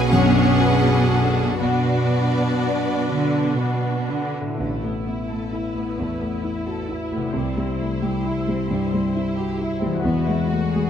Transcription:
Already playing: B1 B2 F#3 B3 C#4 G#4 B4
0.12 F#2 D4 B4 C#5 F#5
0.61 F#4 B4
1.09 B3 A4
1.59 B2 B3 D4 F#4 B4 D5
2.09 F#3
2.58 B3
3.08 D3 B4
3.58 B2 F#4
4.09 D3 B3
4.41 A2
4.46 A3 E4
4.55 B4
4.59 A1 A2 A3 E4
4.83 A3 B3
5.07 B3 E4
5.30 A3 A4
5.52 E4
5.75 A3 B3
5.99 E2 A3
6.21 A3 B3
6.44 E4
6.66 F#4 A4
6.89 E4
7.12 A3 B3
7.16 C3
7.21 G3
7.25 E4
7.30 C5
7.34 C2 C3 G3
7.57 G3 C4
7.80 A3 E4
8.03 G3 G4
8.25 E4
8.48 G3 C4
8.70 G2 G3
8.93 G3 C4
9.14 E4
9.36 F#4 G4
9.58 E4
9.80 G3 C4
9.86 E3
9.90 G#3
9.95 F#4
9.99 B3 B4
10.04 E2 F#4 B4
10.25 G#3 E4
10.48 A3 F#4
10.73 G#3 G#4

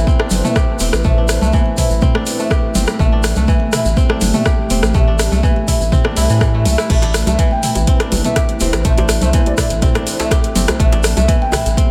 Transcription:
Already playing: E3 A3 D4 E4 B4 C5
0.07 C4, kick, high conga, shaker
0.19 D4, cross-stick, muted conga
0.30 G1, open hi-hat, low conga, shaker
0.44 A3, mid tom, high conga, shaker
0.56 G4, kick, cross-stick, muted conga, shaker
0.79 E1 C4, open hi-hat, muted conga, shaker
0.93 A1, cross-stick, shaker
1.04 A1 A3, kick, mid tom, muted conga, shaker
1.18 D4
1.28 cross-stick, open hi-hat, shaker
1.41 C2 A3, muted conga, low conga, shaker
1.53 E3, kick, high conga, shaker
1.66 muted conga
1.77 E4, kick, mid tom, open hi-hat, shaker
1.90 A1, muted conga, shaker
2.01 C4, kick, mid tom, shaker
2.15 D4, cross-stick, muted conga
2.26 open hi-hat, shaker
2.39 A3, shaker
2.50 G4, kick, cross-stick, muted conga, shaker
2.75 G1 C4, open hi-hat, muted conga, high conga, low conga, shaker
2.87 cross-stick, shaker
2.99 A1 A3 G4, kick, mid tom, muted conga, high conga, shaker
3.12 D4
3.23 cross-stick, open hi-hat, shaker
3.36 C2 A3, muted conga, low conga, shaker
3.47 E3, kick, high conga, shaker
3.60 muted conga
3.72 E4, cross-stick, mid tom, open hi-hat, shaker
3.84 A1, muted conga, shaker
3.96 C4, kick, high conga, shaker
4.09 D4, cross-stick, muted conga
4.21 G1, open hi-hat, low conga, shaker
4.33 A3, mid tom, high conga, shaker
4.45 G4, kick, cross-stick, muted conga, shaker
4.70 E1 C4, open hi-hat, muted conga, shaker
4.82 A1, cross-stick, shaker
4.94 A1 A3, kick, mid tom, muted conga, high conga, shaker
5.07 D4
5.19 cross-stick, open hi-hat, shaker
5.31 C2 A3, muted conga, low conga, shaker
5.43 E3, kick, high conga, shaker
5.56 muted conga
5.68 E4, kick, mid tom, open hi-hat, shaker
5.81 A1, muted conga, shaker
5.92 C4, kick, mid tom, shaker
6.04 D4, cross-stick, muted conga
6.16 C2 E4, open hi-hat, shaker
6.29 A2 E3, shaker
6.41 E3, kick, cross-stick, muted conga, shaker
6.55 A3
6.65 C2 A3, open hi-hat, muted conga, high conga, low conga, shaker
6.78 E4, cross-stick, shaker
6.90 A1 A3 E4 B4 C5, kick, closed hi-hat, mid tom, crash, muted conga, high conga, djembe tone, shaker
7.02 D4, closed hi-hat, djembe slap
7.14 cross-stick, open hi-hat, shaker
7.27 C2 A3 E5, closed hi-hat, muted conga, djembe tone, low conga, shaker
7.39 E3, kick, closed hi-hat, high conga, shaker
7.51 G5, muted conga
7.63 E4, mid tom, open hi-hat, shaker
7.75 A1, closed hi-hat, muted conga, djembe tone, shaker
7.87 C4, kick, closed hi-hat, high conga, shaker
8.00 D4, cross-stick, closed hi-hat, muted conga
8.12 G1, open hi-hat, djembe tone, low conga, shaker
8.24 A3 E5, closed hi-hat, mid tom, high conga, shaker
8.36 G4, kick, cross-stick, closed hi-hat, muted conga, shaker
8.49 closed hi-hat
8.60 E1 C4, open hi-hat, muted conga, djembe tone, shaker
8.73 A1, cross-stick, closed hi-hat, djembe slap, shaker
8.85 A1 A3 A4 C5, kick, closed hi-hat, mid tom, muted conga, shaker
8.97 D4 C5, closed hi-hat, djembe slap, djembe tone
9.09 cross-stick, open hi-hat, shaker
9.21 C2 A3 C5, closed hi-hat, muted conga, low conga, shaker
9.33 E3 C5, kick, closed hi-hat, high conga, shaker
9.46 D5, closed hi-hat, muted conga, djembe tone
9.58 E4 D5, kick, cross-stick, mid tom, open hi-hat, shaker
9.70 A1, closed hi-hat, muted conga, shaker
9.82 C4, kick, closed hi-hat, mid tom, djembe tone, shaker
9.95 D4, cross-stick, closed hi-hat, muted conga
10.07 open hi-hat, shaker
10.19 A3, closed hi-hat, djembe slap, shaker
10.31 G4, kick, cross-stick, closed hi-hat, muted conga, djembe tone, shaker
10.44 closed hi-hat
10.55 G1 C4, open hi-hat, muted conga, high conga, low conga, shaker
10.67 cross-stick, closed hi-hat, djembe tone, shaker
10.79 A1 A3 G4, kick, closed hi-hat, mid tom, muted conga, high conga, shaker
10.92 D4, closed hi-hat, djembe slap
11.03 cross-stick, open hi-hat, shaker
11.17 C2 A3 E5, closed hi-hat, muted conga, djembe tone, low conga, shaker
11.28 E3, kick, closed hi-hat, high conga, shaker
11.41 G5, muted conga
11.52 E4, cross-stick, mid tom, open hi-hat, djembe tone, shaker
11.66 A1, closed hi-hat, muted conga, shaker
11.77 C4, kick, closed hi-hat, high conga, shaker

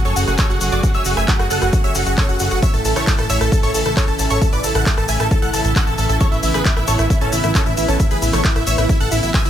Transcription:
Already playing: C#3 F#3 A3 G#4
0.05 F#1 A4 C#5 C#6, closed hi-hat, shaker
0.16 F#1 F#4 F#5, open hi-hat, shaker
0.27 F#1 F#4 F#5, cross-stick, shaker
0.38 A4 C#5 C#6, kick, clap, closed hi-hat, shaker
0.50 F#1 F#4 F#5, shaker
0.61 F#1 F#4 F#5, open hi-hat, shaker
0.72 F#1 F#4 D5 D6, closed hi-hat, shaker
0.83 F#4 F#5, kick, closed hi-hat, shaker
0.94 F#1 C#5 E5 E6, closed hi-hat, shaker
1.05 F#1 F#4 F#5, open hi-hat, shaker
1.17 F#1 E5 G#5 G#6, cross-stick, closed hi-hat, shaker
1.28 F#4 F#5, kick, clap, closed hi-hat, shaker
1.39 F#1 F#4 F#5, cross-stick, closed hi-hat, shaker
1.50 F#1 A4 F#5 F#6, open hi-hat, shaker
1.62 F#1 F#4 F#5, cross-stick, closed hi-hat, shaker
1.73 F#4 F#5, kick, closed hi-hat, shaker
1.84 F#1 C#5 E5 E6, closed hi-hat, shaker
1.95 F#1 F#4 F#5, open hi-hat, shaker
2.06 F#1 F#4 F#5, closed hi-hat, shaker
2.18 A4 C#5 C#6, kick, clap, closed hi-hat, shaker
2.29 F#1 F#4 F#5, shaker
2.39 F#1 F#4 F#5, open hi-hat, shaker
2.50 F#1 F#4 F#5, closed hi-hat, shaker
2.62 E3 E4 C#5 E5 E6, kick, closed hi-hat, shaker
2.73 A1 A4 A5, closed hi-hat, shaker
2.85 A1 A4 A5, open hi-hat, shaker
2.96 A1 A4 C#5 C#6, cross-stick, clap, closed hi-hat, shaker
3.07 A4 A5, kick, clap, closed hi-hat, shaker
3.18 A1 A4 A5, cross-stick, closed hi-hat, shaker
3.30 A1 C#5 E5 E6, open hi-hat, shaker
3.41 A1 A4 A5, cross-stick, closed hi-hat, shaker
3.52 A4 A5, kick, closed hi-hat, shaker
3.63 A1 A4 C#5 C#6, closed hi-hat, shaker
3.74 A1 A4 A5, open hi-hat, shaker
3.85 A1 A4 A5, cross-stick, closed hi-hat, shaker
3.97 A4 C#5 C#6, kick, clap, closed hi-hat, shaker
4.07 A1 A4 A5, shaker
4.19 A1 A4 A5, open hi-hat, shaker
4.30 A1 A4 C#5 C#6, closed hi-hat, shaker
4.42 A4 A5, kick, closed hi-hat, shaker
4.53 A1 B4 D5 D6, closed hi-hat, shaker
4.64 A1 A4 A5, open hi-hat, shaker
4.75 A1 A4 F#5 F#6, cross-stick, closed hi-hat, shaker
4.86 A4 A5, kick, clap, closed hi-hat, shaker
4.97 A1 A4 A5, cross-stick, closed hi-hat, shaker
5.08 A1 E5 G#5 G#6, open hi-hat, shaker
5.20 A1 A4 A5, cross-stick, closed hi-hat, shaker
5.31 A4 A5, kick, closed hi-hat, shaker
5.42 A1 A4 F#5 F#6, closed hi-hat, shaker
5.53 A1 A4 A5, open hi-hat, shaker
5.64 A1 A4 A5, closed hi-hat, shaker
5.76 A4 F#5 F#6, kick, clap, closed hi-hat, shaker
5.87 A1 A4 A5, shaker
5.98 A1 A4 A5, open hi-hat, shaker
6.09 A1 A4 A5, closed hi-hat, shaker
6.20 B3 A4 C#5 C#6, kick, closed hi-hat, shaker
6.32 A1 E4 E5, closed hi-hat, shaker
6.43 A1 E4 E5, open hi-hat, shaker
6.54 A1 G#4 B4 B5, cross-stick, clap, closed hi-hat, shaker
6.65 E4 E5, kick, clap, closed hi-hat, shaker
6.76 A1 E4 E5, cross-stick, closed hi-hat, shaker
6.87 A1 A4 C#5 C#6, open hi-hat, shaker
6.99 A1 E4 E5, cross-stick, closed hi-hat, shaker
7.10 E4 E5, kick, closed hi-hat, shaker
7.21 A1 C#4 A4 A5, closed hi-hat, shaker
7.32 A1 E4 E5, open hi-hat, shaker
7.43 A1 E4 E5, cross-stick, closed hi-hat, shaker
7.55 C#4 A4 A5, kick, clap, closed hi-hat, shaker
7.66 A1 E4 E5, shaker
7.77 A1 E4 E5, open hi-hat, shaker
7.88 A1 C#4 A4 A5, closed hi-hat, shaker
7.99 E4 E5, kick, closed hi-hat, shaker
8.11 A1 G#4 B4 B5, closed hi-hat, shaker
8.22 A1 E4 E5, open hi-hat, shaker
8.33 A1 A4 C#5 C#6, cross-stick, clap, closed hi-hat, shaker
8.44 E4 E5, kick, clap, closed hi-hat, shaker
8.55 A1 E4 E5, cross-stick, closed hi-hat, shaker
8.67 A1 C#5 E5 E6, open hi-hat, shaker
8.78 A1 E4 E5, cross-stick, closed hi-hat, shaker
8.89 E4 E5, kick, closed hi-hat, shaker
9.00 A1 A4 F#5 F#6, closed hi-hat, shaker
9.11 A1 E4 E5, open hi-hat, shaker
9.23 A1 E4 E5, closed hi-hat, shaker
9.34 E5 G#5 G#6, kick, clap, closed hi-hat, shaker
9.45 A1 E4 E5, closed hi-hat, shaker

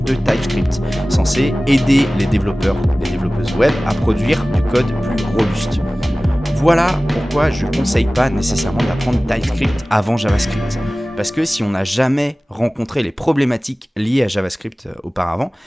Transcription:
Already playing: G3 F4 D#5
0.07 D#1, closed hi-hat
0.28 snare
0.50 closed hi-hat
0.62 kick
0.92 G1, closed hi-hat
1.14 kick
1.35 D#1, closed hi-hat
1.77 D#1, closed hi-hat
1.99 snare
2.20 F1, closed hi-hat
2.32 kick
2.41 D#1
2.63 kick, closed hi-hat
2.84 D1 A3 D5, kick
3.05 closed hi-hat
3.48 D1, closed hi-hat
3.69 snare
3.90 closed hi-hat
4.02 kick
4.33 G1, closed hi-hat
4.54 kick
4.75 D1, closed hi-hat
5.18 D1, closed hi-hat
5.39 snare
5.61 D#1, closed hi-hat
5.72 kick
5.82 D1
6.03 kick, closed hi-hat
6.24 G1 A#3 G4, kick
6.46 closed hi-hat
6.88 G1, closed hi-hat
7.09 snare
7.31 closed hi-hat
7.43 kick
7.73 C2, closed hi-hat
7.94 kick
8.16 G1, closed hi-hat
8.58 G1, closed hi-hat
8.80 F1, snare
9.01 closed hi-hat
9.13 kick, closed hi-hat
9.43 A#1, kick, closed hi-hat
9.64 D1 A3 F4 D5, kick, snare
10.28 D1, kick, crash

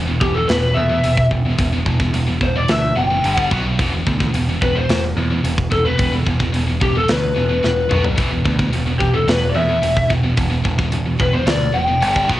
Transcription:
Already playing: E1
0.07 E2 B2
0.21 E1 E2 B2 G4, kick
0.34 E2 B2 A4
0.48 E1 E2 B2 B4, snare, open hi-hat
0.74 E2 B2 E5
0.89 E2 B2
1.03 E1 E2 B2, open hi-hat
1.17 kick
1.31 E1 E2 B2, kick
1.45 E2 B2
1.58 E1 E2 B2, kick, open hi-hat
1.73 E2 B2
1.86 E1 E2 B2, kick
2.00 E2 B2, kick
2.14 E1 E2 B2, open hi-hat
2.27 E2 B2
2.41 E1 E2 B2 C5, kick
2.56 E2 B2 D5
2.68 D2 E2 B2 E5, snare, open hi-hat
2.96 F#1 E2 B2 G5
3.10 E2 B2
3.24 G1 G2 D3 G3, open hi-hat
3.33 F#5
3.38 kick
3.51 B1 B2 F#3 B3, kick
3.66 B2 F#3
3.79 E1 E2 B2 E3, kick, open hi-hat
3.94 E2 B2
4.07 D2 E2 B2, kick
4.20 E2 B2, kick
4.34 E1 E2 B2, open hi-hat
4.49 E2 B2
4.62 E1 E2 B2 B4, kick
4.76 E2 B2 C5
4.89 E1 E2 B2, snare, open hi-hat
5.17 E2 B2
5.30 E2 B2
5.44 E1 E2 B2, open hi-hat
5.58 kick
5.71 E1 E2 B2 A4, kick
5.84 E2 B2 B4
5.98 E1 E2 B2, kick, open hi-hat
6.12 E2 B2
6.26 E1 E2 B2, kick
6.39 E2 B2, kick
6.52 E1 E2 B2, open hi-hat
6.67 E2 B2
6.80 E1 E2 B2 G4, kick
6.95 E2 B2 A4
7.08 D2 E2 B2 B4, snare, open hi-hat
7.36 E1 E2 B2
7.49 E2 B2
7.63 E1 E2 B2 B4, snare
7.89 B1 B2 F#3 B3, mid tom
8.03 B2 F#3, floor tom
8.16 E1 E2 B2 E3, kick, open hi-hat
8.30 E2 B2
8.44 D2 E2 B2, kick
8.59 E2 B2, kick
8.73 E1 E2 B2, open hi-hat
8.86 E2 B2
8.99 E1 E2 B2 G4, kick
9.14 E2 B2 A4
9.27 E1 E2 B2 B4, snare, open hi-hat
9.49 D5
9.55 E2 B2 E5
9.69 E2 B2
9.82 E1 E2 B2, open hi-hat
9.96 kick
10.10 E1 E2 B2, kick
10.23 E2 B2
10.37 E1 E2 B2, kick, open hi-hat
10.50 E2 B2
10.64 E1 E2 B2, kick
10.78 E2 B2, kick
10.92 E1 E2 B2, open hi-hat
11.06 E2 B2
11.19 E1 E2 B2 B4, kick
11.33 E2 B2 C5
11.46 D2 E2 B2 D5, snare, open hi-hat
11.74 E1 E2 B2 G5
11.88 E2 B2
12.01 G1 G2 D3 G3, open hi-hat
12.16 kick
12.28 B1 B2 F#3 B3, kick

